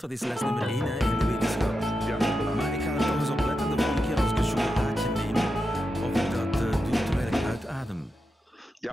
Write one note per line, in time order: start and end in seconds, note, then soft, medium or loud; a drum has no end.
0.21 snare medium
0.36 0.41 A4 medium
0.41 0.62 G#4 medium
0.41 high tom medium
0.61 1.02 B4 loud
0.61 mid tom medium
0.81 floor tom medium
1.00 1.17 A1 loud
1.00 1.30 A2 medium
1.00 2.60 A2 medium
1.00 1.31 E3 medium
1.00 1.31 G#3 medium
1.00 1.30 C#4 medium
1.00 1.29 E4 medium
1.00 1.81 A4 medium
1.00 kick loud
1.00 closed hi-hat medium
1.21 1.37 A1 medium
1.21 1.99 G#3 medium
1.21 kick medium
1.21 closed hi-hat medium
1.30 1.62 G#3 soft
1.30 1.61 C#4 soft
1.30 1.60 E4 medium
1.40 1.56 A1 medium
1.40 1.80 C#4 soft
1.40 snare medium
1.40 closed hi-hat medium
1.60 1.77 A2 medium
1.60 2.18 E3 medium
1.60 2.20 C#4 medium
1.60 1.71 D4 medium
1.60 2.21 E4 medium
1.60 kick medium
1.60 closed hi-hat medium
1.71 2.64 E4 soft
1.80 1.97 A1 medium
1.80 2.20 C#4 medium
1.80 2.20 A4 medium
1.80 closed hi-hat medium
2.00 2.16 A1 medium
2.00 2.39 G#3 medium
2.00 closed hi-hat medium
2.19 2.36 A1 medium
2.19 2.38 E3 soft
2.19 2.39 G#3 medium
2.19 2.99 C#4 medium
2.19 2.39 C#4 medium
2.19 2.40 E4 medium
2.19 2.61 G#4 medium
2.19 snare loud
2.19 closed hi-hat medium
2.39 2.56 A1 medium
2.39 2.59 E3 medium
2.39 2.60 G#3 medium
2.39 2.64 G#3 medium
2.39 2.59 C#4 soft
2.39 2.60 E4 medium
2.39 open hi-hat medium
2.59 2.75 D2 medium
2.59 2.89 D3 medium
2.59 4.17 D3 medium
2.59 2.89 A3 medium
2.59 2.89 C#4 medium
2.59 3.00 F#4 medium
2.59 2.88 F#4 medium
2.59 closed hi-hat medium
2.79 2.95 D2 medium
2.79 3.58 A3 soft
2.79 closed hi-hat medium
2.89 3.18 A3 soft
2.89 3.19 C#4 medium
2.89 3.19 F#4 medium
2.98 3.15 D2 medium
2.98 3.38 C#4 soft
2.98 3.38 A4 medium
2.98 snare medium
2.98 closed hi-hat medium
3.19 3.76 D3 medium
3.19 3.35 D3 medium
3.19 3.78 A3 medium
3.19 3.79 C#4 medium
3.19 4.21 F#4 medium
3.19 3.79 F#4 medium
3.19 closed hi-hat medium
3.39 3.55 D2 medium
3.39 3.78 C#4 soft
3.39 3.57 A4 medium
3.39 kick medium
3.39 closed hi-hat medium
3.58 3.74 D2 medium
3.58 3.97 A3 medium
3.58 3.77 G#4 medium
3.58 closed hi-hat medium
3.77 3.94 D2 medium
3.77 3.96 D3 medium
3.77 3.98 A3 medium
3.77 4.56 C#4 medium
3.77 3.98 C#4 medium
3.77 3.99 F#4 medium
3.77 4.18 B4 medium
3.77 snare loud
3.77 closed hi-hat medium
3.97 4.13 D2 medium
3.97 4.17 D3 medium
3.97 4.36 A3 medium
3.97 4.17 A3 medium
3.97 4.17 C#4 medium
3.97 4.18 F#4 medium
3.97 kick medium
3.97 open hi-hat soft
4.16 4.33 A1 medium
4.16 4.46 A2 medium
4.16 5.74 A2 medium
4.16 4.47 E3 medium
4.16 4.47 G#3 medium
4.16 4.47 C#4 medium
4.16 4.45 E4 medium
4.16 4.56 A4 medium
4.16 kick loud
4.16 closed hi-hat medium
4.37 4.53 A1 medium
4.37 5.14 G#3 medium
4.37 kick medium
4.37 closed hi-hat medium
4.46 4.75 G#3 soft
4.46 4.76 C#4 medium
4.46 4.76 E4 medium
4.56 4.73 A1 medium
4.56 4.96 C#4 medium
4.56 4.93 G#4 medium
4.56 snare medium
4.56 closed hi-hat medium
4.75 4.93 A2 medium
4.75 5.33 E3 medium
4.75 5.34 G#3 medium
4.75 5.35 C#4 medium
4.75 6.34 E4 medium
4.75 5.36 E4 medium
4.75 kick medium
4.75 closed hi-hat medium
4.96 5.12 A1 medium
4.96 5.35 C#4 medium
4.96 5.15 B4 medium
4.96 closed hi-hat medium
5.15 5.32 A1 medium
5.15 5.54 G#3 medium
5.15 5.21 A4 medium
5.15 closed hi-hat medium
5.34 5.51 A1 medium
5.34 5.52 E3 soft
5.34 5.54 G#3 medium
5.34 5.46 B3 medium
5.34 5.55 C#4 medium
5.34 5.56 E4 medium
5.34 5.55 G#4 medium
5.34 snare loud
5.34 closed hi-hat medium
5.46 5.79 C#4 soft
5.54 5.71 A1 medium
5.54 5.74 E3 medium
5.54 5.74 G#3 medium
5.54 5.79 G#3 medium
5.54 5.75 C#4 soft
5.54 5.75 E4 medium
5.54 6.89 A4 medium
5.54 open hi-hat medium
5.73 5.90 F#1 loud
5.73 6.04 F#2 medium
5.73 7.31 F#2 medium
5.73 6.04 C#3 medium
5.73 6.04 E3 medium
5.73 6.03 A3 medium
5.73 6.02 C#4 medium
5.73 closed hi-hat medium
5.93 6.10 F#1 medium
5.93 6.73 E3 medium
5.93 closed hi-hat medium
6.03 6.32 E3 soft
6.03 6.33 A3 medium
6.03 6.33 C#4 medium
6.14 6.30 F#1 medium
6.14 6.54 A3 medium
6.14 snare loud
6.14 closed hi-hat medium
6.32 6.50 F#2 medium
6.32 6.91 C#3 medium
6.32 6.93 E3 medium
6.32 6.94 A3 medium
6.32 6.95 C#4 medium
6.32 7.34 E4 medium
6.32 closed hi-hat medium
6.54 6.70 F#1 loud
6.54 6.93 A3 medium
6.54 kick medium
6.54 closed hi-hat medium
6.73 6.89 F#1 loud
6.73 7.12 E3 medium
6.73 kick medium
6.73 closed hi-hat medium
6.92 7.09 F#1 medium
6.92 7.10 C#3 medium
6.92 7.11 E3 medium
6.92 7.33 A3 medium
6.92 7.12 A3 medium
6.92 7.13 C#4 medium
6.92 snare loud
6.92 closed hi-hat medium
7.12 7.29 F#1 medium
7.12 7.32 C#3 medium
7.12 7.31 E3 medium
7.12 7.33 E3 soft
7.12 7.33 A3 medium
7.12 7.32 C#4 medium
7.12 kick medium
7.12 open hi-hat soft
7.32 7.50 A1 medium
7.32 7.48 A2 medium
7.32 7.48 E3 medium
7.32 7.48 G#3 medium
7.32 7.49 C#4 medium
7.32 7.49 E4 medium
7.32 snare medium
7.32 floor tom medium
7.32 open hi-hat medium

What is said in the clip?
Dat is les nummer één hè, in nee, de wetenschap. Ja, voilà. Maar ik ga er toch eens op letten, de volgende keer als ik een chocolaatje neem, of ik dat uh, doe terwijl ik uitadem. Ja,